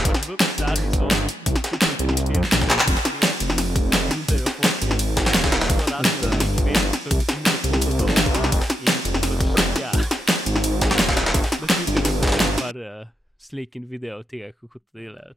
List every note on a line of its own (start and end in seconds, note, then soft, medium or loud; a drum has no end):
0.05 0.14 G1 loud
0.05 kick loud
0.05 closed hi-hat medium
0.05 closed hi-hat loud
0.14 snare soft
0.14 closed hi-hat soft
0.23 closed hi-hat medium
0.40 snare loud
0.40 closed hi-hat medium
0.40 closed hi-hat loud
0.50 closed hi-hat soft
0.58 1.27 G1 medium
0.58 closed hi-hat medium
0.67 snare soft
0.76 closed hi-hat loud
0.76 open hi-hat medium
0.93 kick loud
0.93 closed hi-hat medium
1.11 snare loud
1.11 closed hi-hat medium
1.29 closed hi-hat medium
1.46 1.55 C2 loud
1.46 kick loud
1.46 closed hi-hat loud
1.46 closed hi-hat medium
1.56 snare soft
1.56 closed hi-hat soft
1.64 snare soft
1.64 closed hi-hat medium
1.73 snare soft
1.82 snare loud
1.82 closed hi-hat loud
1.82 closed hi-hat medium
1.91 closed hi-hat soft
1.99 2.34 C2 medium
1.99 closed hi-hat medium
2.09 snare soft
2.17 closed hi-hat loud
2.17 closed hi-hat medium
2.26 closed hi-hat soft
2.35 2.43 F2 medium
2.35 kick medium
2.35 closed hi-hat medium
2.44 snare soft
2.52 2.68 A#1 medium
2.52 snare loud
2.52 closed hi-hat loud
2.52 closed hi-hat medium
2.61 kick loud
2.61 snare medium
2.61 closed hi-hat soft
2.70 2.78 A#1 medium
2.70 snare loud
2.70 clap medium
2.70 closed hi-hat medium
2.79 clap loud
2.79 closed hi-hat soft
2.88 2.96 F1 loud
2.88 kick loud
2.88 closed hi-hat medium
2.88 closed hi-hat loud
2.88 ride medium
2.97 snare soft
2.97 closed hi-hat soft
3.05 snare medium
3.05 closed hi-hat medium
3.23 snare loud
3.23 closed hi-hat medium
3.23 closed hi-hat loud
3.23 ride medium
3.32 closed hi-hat soft
3.40 4.10 F1 medium
3.40 closed hi-hat medium
3.50 snare medium
3.58 snare soft
3.58 closed hi-hat loud
3.58 open hi-hat medium
3.58 ride medium
3.76 kick loud
3.76 closed hi-hat medium
3.93 snare loud
3.93 closed hi-hat loud
3.93 closed hi-hat medium
3.93 ride medium
4.11 snare soft
4.11 closed hi-hat medium
4.28 4.37 G#1 loud
4.28 kick loud
4.28 closed hi-hat loud
4.28 closed hi-hat medium
4.28 ride medium
4.38 closed hi-hat soft
4.46 snare soft
4.46 snare medium
4.46 closed hi-hat medium
4.64 snare loud
4.64 closed hi-hat loud
4.64 closed hi-hat medium
4.64 ride medium
4.73 closed hi-hat soft
4.82 5.36 G#1 medium
4.82 closed hi-hat medium
4.91 snare medium
4.99 closed hi-hat medium
4.99 ride medium
5.17 kick medium
5.17 snare loud
5.17 closed hi-hat medium
5.26 snare soft
5.26 snare loud
5.26 closed hi-hat medium
5.34 5.60 D#1 loud
5.34 snare loud
5.34 closed hi-hat loud
5.34 closed hi-hat medium
5.34 ride medium
5.44 kick loud
5.44 snare loud
5.44 closed hi-hat medium
5.52 snare loud
5.52 snare medium
5.52 closed hi-hat medium
5.61 5.69 D#1 medium
5.61 snare loud
5.61 closed hi-hat medium
5.70 5.78 G1 loud
5.70 kick loud
5.70 closed hi-hat medium
5.70 ride medium
5.79 snare soft
5.79 closed hi-hat soft
5.87 snare medium
5.87 closed hi-hat medium
6.05 snare loud
6.05 closed hi-hat loud
6.05 closed hi-hat medium
6.05 ride medium
6.14 closed hi-hat soft
6.23 6.92 G1 medium
6.23 closed hi-hat medium
6.32 snare medium
6.40 snare soft
6.40 closed hi-hat medium
6.40 open hi-hat medium
6.40 ride medium
6.58 kick loud
6.58 closed hi-hat medium
6.76 snare loud
6.76 closed hi-hat medium
6.76 ride medium
6.93 snare soft
6.93 closed hi-hat medium
7.11 7.19 C2 loud
7.11 kick loud
7.11 closed hi-hat medium
7.11 ride medium
7.20 closed hi-hat soft
7.29 snare soft
7.29 snare medium
7.29 closed hi-hat medium
7.46 snare loud
7.46 closed hi-hat medium
7.46 ride medium
7.56 closed hi-hat soft
7.64 8.01 C2 medium
7.64 closed hi-hat medium
7.73 snare medium
7.81 closed hi-hat medium
7.81 ride medium
7.91 closed hi-hat soft
7.99 8.36 G1 loud
7.99 kick medium
7.99 closed hi-hat medium
8.09 snare soft
8.17 snare loud
8.17 closed hi-hat medium
8.17 ride medium
8.26 kick loud
8.26 closed hi-hat soft
8.34 8.50 C2 loud
8.34 snare soft
8.34 closed hi-hat medium
8.44 snare medium
8.44 closed hi-hat soft
8.52 8.61 F1 loud
8.52 kick loud
8.52 closed hi-hat medium
8.52 ride medium
8.62 snare soft
8.62 closed hi-hat soft
8.70 snare medium
8.70 closed hi-hat medium
8.87 snare loud
8.87 closed hi-hat medium
8.87 ride medium
8.97 closed hi-hat soft
9.05 9.74 F1 medium
9.05 closed hi-hat medium
9.14 snare medium
9.23 snare soft
9.23 closed hi-hat medium
9.23 open hi-hat medium
9.23 ride medium
9.40 kick loud
9.40 closed hi-hat medium
9.58 snare loud
9.58 closed hi-hat medium
9.58 ride medium
9.76 snare soft
9.76 closed hi-hat medium
9.93 10.02 G#1 loud
9.93 kick loud
9.93 closed hi-hat loud
9.93 closed hi-hat medium
9.93 ride medium
10.03 closed hi-hat soft
10.11 snare soft
10.11 snare medium
10.11 closed hi-hat medium
10.29 snare loud
10.29 closed hi-hat medium
10.29 ride medium
10.38 closed hi-hat soft
10.46 11.01 G#1 medium
10.46 closed hi-hat medium
10.56 snare medium
10.64 closed hi-hat medium
10.64 ride medium
10.81 kick medium
10.81 snare loud
10.81 closed hi-hat medium
10.91 snare soft
10.91 snare loud
10.91 closed hi-hat medium
10.99 11.25 D#1 loud
10.99 snare loud
10.99 closed hi-hat medium
10.99 ride medium
11.09 kick loud
11.09 snare loud
11.09 closed hi-hat medium
11.17 snare loud
11.17 snare soft
11.17 closed hi-hat medium
11.26 11.34 D#1 medium
11.26 snare loud
11.26 closed hi-hat medium
11.34 11.43 G1 loud
11.34 kick loud
11.34 closed hi-hat loud
11.34 closed hi-hat medium
11.34 ride medium
11.44 snare soft
11.44 closed hi-hat soft
11.52 snare medium
11.52 closed hi-hat medium
11.70 snare loud
11.70 closed hi-hat loud
11.70 closed hi-hat medium
11.70 ride medium
11.79 closed hi-hat soft
11.87 12.57 G1 medium
11.87 closed hi-hat medium
11.97 snare medium
12.05 snare soft
12.05 closed hi-hat loud
12.05 open hi-hat medium
12.05 ride medium
12.23 kick loud
12.23 snare medium
12.23 closed hi-hat medium
12.27 snare medium
12.27 closed hi-hat medium
12.32 snare loud
12.32 closed hi-hat medium
12.40 snare loud
12.40 closed hi-hat loud
12.40 closed hi-hat medium
12.40 ride medium
12.58 snare soft
12.58 closed hi-hat medium